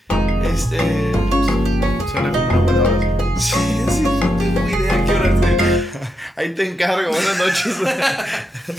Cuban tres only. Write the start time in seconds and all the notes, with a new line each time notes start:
0.11 D#4
0.45 G#4
0.80 C#5
1.14 F4
1.31 C#5
1.65 G4
1.82 C#4
2.00 G#4
2.34 D#4
2.68 C5
2.86 D#4
3.19 G#4
3.54 C#5
3.88 F4
4.05 C#5
4.40 G4
4.56 C#4
4.73 G#4
5.08 D#4
5.42 C5
5.58 F4 C5 D#5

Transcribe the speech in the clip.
este... Suena como una buena oración. Sí, así no tengo idea qué orar. Señor. Ahí te encargo. Buenas noches.